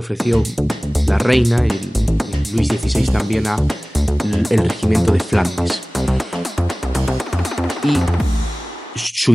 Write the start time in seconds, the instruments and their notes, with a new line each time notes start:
0.20 kick, closed hi-hat, mid tom, tambourine
0.32 analog synth bass D2, snare, closed hi-hat
0.45 open hi-hat, tambourine
0.58 analog synth bass D2, closed hi-hat
0.70 kick, snare, closed hi-hat, mid tom, tambourine
0.83 analog synth bass D2, closed hi-hat
0.95 analog synth bass D2, open hi-hat, tambourine
1.08 analog synth bass D2, closed hi-hat
1.20 kick, closed hi-hat, mid tom, tambourine
1.33 analog synth bass D2, snare, closed hi-hat
1.45 open hi-hat, tambourine
1.58 analog synth bass D2, closed hi-hat
1.70 kick, snare, closed hi-hat, mid tom, tambourine
1.83 closed hi-hat
1.95 analog synth bass A1, open hi-hat, tambourine
2.08 analog synth bass A1, closed hi-hat
2.20 kick, closed hi-hat, mid tom, tambourine
2.33 analog synth bass D2, snare, closed hi-hat
2.45 open hi-hat, tambourine
2.58 analog synth bass D2, closed hi-hat
2.70 kick, snare, closed hi-hat, mid tom, tambourine
2.83 analog synth bass C2, closed hi-hat
2.95 analog synth bass C2, open hi-hat
3.08 analog synth bass C2, closed hi-hat
3.20 kick, closed hi-hat, mid tom, tambourine
3.33 analog synth bass D2, closed hi-hat
3.45 open hi-hat, tambourine
3.58 analog synth bass D2, closed hi-hat
3.70 kick, snare, closed hi-hat, mid tom, tambourine
3.83 snare, closed hi-hat
3.95 analog synth bass D2, open hi-hat, tambourine
4.08 analog synth bass D2, closed hi-hat
4.20 kick, closed hi-hat, mid tom, tambourine
4.32 analog synth bass F2, snare, closed hi-hat
4.45 open hi-hat, mid tom, tambourine
4.58 analog synth bass F2, closed hi-hat
4.69 kick, snare, closed hi-hat, mid tom, tambourine
4.83 analog synth bass F2, closed hi-hat
4.95 analog synth bass F2, open hi-hat, mid tom, tambourine
5.08 analog synth bass F2, closed hi-hat
5.19 kick, closed hi-hat, mid tom, tambourine
5.33 analog synth bass F2, snare, closed hi-hat
5.45 open hi-hat, mid tom, tambourine
5.58 analog synth bass F2, closed hi-hat
5.70 kick, snare, closed hi-hat, mid tom, tambourine
5.83 closed hi-hat
5.95 analog synth bass C2, open hi-hat, mid tom, tambourine
6.08 analog synth bass C2, closed hi-hat
6.20 kick, closed hi-hat, mid tom, tambourine
6.33 analog synth bass F2, snare, closed hi-hat, mid tom
6.45 open hi-hat, mid tom, tambourine
6.58 analog synth bass F2, closed hi-hat, mid tom
6.69 kick, snare, closed hi-hat, mid tom, tambourine
6.83 analog synth bass C2, closed hi-hat, mid tom
6.95 analog synth bass C2, open hi-hat, mid tom
7.08 analog synth bass C2, closed hi-hat, mid tom
7.20 kick, closed hi-hat, mid tom, tambourine
7.26 mid tom
7.33 analog synth bass F2, closed hi-hat, mid tom
7.39 mid tom
7.45 open hi-hat, mid tom, tambourine
7.51 mid tom
7.58 analog synth bass F2, closed hi-hat, mid tom
7.64 mid tom
7.69 kick, snare, closed hi-hat, mid tom, tambourine
7.76 mid tom
7.82 snare, closed hi-hat, mid tom
7.89 mid tom
7.95 analog synth bass F2, open hi-hat, mid tom, tambourine
8.01 mid tom
8.08 analog synth bass F2, closed hi-hat, mid tom
8.14 mid tom
8.20 analog synth bass D2, kick, crash